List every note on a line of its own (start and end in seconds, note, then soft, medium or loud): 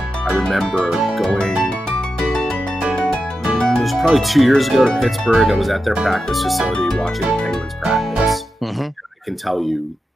0.00 0.44 B1 medium
0.00 0.58 B2 medium
0.00 0.28 B3 medium
0.00 0.14 E4 medium
0.00 0.14 C#5 medium
0.14 0.44 E4 medium
0.14 0.29 D5 medium
0.29 0.59 E3 medium
0.29 0.59 G#3 medium
0.29 0.38 B3 medium
0.29 0.61 B3 medium
0.29 0.60 B3 medium
0.29 0.39 E4 medium
0.29 0.60 E4 medium
0.29 0.45 B4 medium
0.29 0.39 B4 medium
0.29 0.39 G#5 medium
0.46 0.60 E4 medium
0.46 0.61 G#4 medium
0.60 1.08 A1 medium
0.60 1.21 A2 medium
0.60 1.05 E4 medium
0.60 0.77 A4 medium
0.77 1.21 A3 medium
0.77 0.87 C#5 medium
0.92 1.22 E3 medium
0.92 1.02 A3 medium
0.92 1.22 A3 medium
0.92 1.37 C#4 medium
0.92 1.23 C#4 loud
0.92 1.02 E4 medium
0.92 1.23 E4 medium
0.92 1.02 C#5 medium
0.92 1.02 A5 medium
1.09 1.39 E4 medium
1.23 1.71 E1 medium
1.23 1.54 G#2 medium
1.23 1.55 A3 medium
1.23 1.40 C#5 medium
1.40 1.71 E4 medium
1.40 1.55 E5 medium
1.55 1.85 A2 medium
1.55 1.65 A3 medium
1.55 1.87 A3 medium
1.55 1.65 E4 medium
1.55 1.65 C#5 medium
1.55 1.65 A5 loud
1.55 1.72 A5 medium
1.72 1.87 E4 medium
1.72 1.87 C#6 medium
1.86 2.33 B1 medium
1.86 2.47 B2 medium
1.86 2.31 F#4 medium
1.86 2.03 D6 loud
2.03 2.18 C#6 medium
2.18 2.48 D3 medium
2.18 2.28 B3 medium
2.18 2.48 B3 medium
2.18 2.63 D4 medium
2.18 2.49 D4 loud
2.18 2.28 F#4 medium
2.18 2.49 F#4 loud
2.18 2.28 D5 medium
2.18 2.28 F#5 medium
2.18 2.34 B5 medium
2.35 2.65 F#4 medium
2.35 2.50 A5 medium
2.50 2.97 F#1 medium
2.50 3.10 F#2 medium
2.50 2.81 B3 medium
2.50 2.66 B5 medium
2.67 2.97 F#4 medium
2.67 2.81 A5 medium
2.81 3.11 D3 medium
2.81 2.90 B3 medium
2.81 3.11 B3 medium
2.81 3.13 B3 medium
2.81 3.12 D4 medium
2.81 2.91 F#4 medium
2.81 3.12 F#4 loud
2.81 2.91 D5 loud
2.81 2.91 F#5 loud
2.81 2.97 G#5 medium
2.98 3.13 F#4 medium
2.98 3.12 F#5 medium
3.12 3.59 E2 medium
3.12 3.73 E2 medium
3.12 3.60 E4 medium
3.12 3.29 G#5 loud
3.30 3.44 B4 medium
3.44 3.60 D3 medium
3.44 3.60 G#3 medium
3.44 3.53 B3 medium
3.44 3.60 B3 medium
3.44 3.89 D4 medium
3.44 3.54 E4 medium
3.44 3.59 E4 medium
3.44 3.60 D5 medium
3.44 3.54 D5 loud
3.44 3.54 G#5 medium
3.60 3.76 B3 soft
3.60 3.75 E4 medium
3.60 3.92 E4 medium
3.60 3.75 F#5 medium
3.76 4.23 B1 medium
3.76 4.06 F#2 medium
3.76 4.07 B3 medium
3.76 3.91 G#5 medium
3.91 4.23 E4 medium
3.91 4.07 F#5 medium
4.07 4.37 G#2 medium
4.07 4.16 B3 medium
4.07 4.39 B3 medium
4.07 4.17 E4 medium
4.07 4.17 D5 loud
4.07 4.23 E5 medium
4.07 4.17 G#5 loud
4.23 5.33 E4 medium
4.23 4.38 D#5 medium
4.38 4.85 A1 medium
4.38 4.99 A2 medium
4.38 4.69 A3 medium
4.38 4.55 C#5 medium
4.55 4.86 C#4 medium
4.55 4.69 E5 medium
4.70 4.86 E3 medium
4.70 4.79 A3 medium
4.70 5.15 A3 medium
4.70 4.86 A3 medium
4.70 4.86 C#4 loud
4.70 4.80 E4 medium
4.70 4.85 E4 medium
4.70 4.80 C#5 medium
4.70 4.86 G#5 medium
4.70 4.80 A5 medium
4.86 5.30 C#4 medium
4.86 5.02 C#4 soft
4.86 5.01 E4 medium
4.86 5.01 F#5 medium
5.01 5.28 G#1 medium
5.01 5.62 E2 medium
5.01 5.46 A4 medium
5.01 5.18 E5 medium
5.18 5.62 A3 medium
5.18 5.27 A5 medium
5.33 5.60 F#1 medium
5.33 5.63 E3 medium
5.33 5.42 A3 medium
5.33 5.63 A3 medium
5.33 5.64 C#4 medium
5.33 5.65 E4 medium
5.33 5.43 E4 medium
5.33 5.64 E4 medium
5.33 5.43 C#5 loud
5.33 5.43 A5 loud
5.50 5.65 A4 medium
5.64 6.11 E2 medium
5.64 6.25 E2 medium
5.95 6.11 D3 medium
5.95 6.12 G#3 medium
5.95 6.05 B3 medium
5.95 6.12 B3 medium
5.95 6.04 B3 medium
5.95 6.04 D4 medium
5.95 6.05 E4 medium
5.95 6.11 E4 loud
5.95 6.04 E4 medium
5.95 6.06 D5 medium
5.95 6.06 G#5 medium
6.12 6.28 B3 soft
6.12 6.27 E4 medium
6.12 6.27 C#5 medium
6.27 6.74 B1 medium
6.27 6.58 F#2 medium
6.27 6.43 D5 medium
6.44 6.59 F#4 medium
6.58 6.89 G#2 medium
6.58 6.68 B3 medium
6.58 6.67 B3 medium
6.58 6.67 D4 medium
6.58 6.68 E4 medium
6.58 6.67 E4 medium
6.58 6.74 B4 medium
6.58 6.68 D5 loud
6.58 6.69 G#5 loud
6.75 6.90 D5 loud
6.90 7.37 A1 medium
6.90 7.50 A2 loud
6.90 7.06 C#5 medium
7.07 7.21 B4 medium
7.21 7.52 E3 medium
7.21 7.31 A3 medium
7.21 7.29 A3 medium
7.21 7.52 A3 medium
7.21 7.52 C#4 medium
7.21 7.30 C#4 medium
7.21 7.31 E4 medium
7.21 7.30 E4 medium
7.21 7.53 E4 medium
7.21 7.38 A4 medium
7.21 7.31 C#5 medium
7.21 7.31 A5 loud
7.39 7.53 B4 medium
7.53 8.00 E1 medium
7.53 8.13 E2 medium
7.53 8.05 C#5 medium
7.84 8.15 E3 medium
7.84 7.94 A3 medium
7.84 7.92 A3 medium
7.84 8.15 A3 medium
7.84 7.92 C#4 medium
7.84 8.15 C#4 medium
7.84 7.94 E4 medium
7.84 7.93 E4 medium
7.84 8.16 E4 medium
7.84 7.94 C#5 medium
7.84 7.94 A5 loud
8.15 8.31 A1 medium
8.15 8.29 A2 medium
8.15 8.29 E3 medium
8.15 8.29 A3 medium
8.15 8.31 A3 medium
8.15 8.30 A3 medium
8.15 8.30 C#4 medium
8.15 8.32 C#4 medium
8.15 8.29 E4 medium
8.15 8.30 E4 medium
8.15 8.29 C#5 medium
8.15 8.31 C#5 medium
8.15 8.30 A5 medium
8.20 8.33 E4 medium
8.20 8.35 A4 medium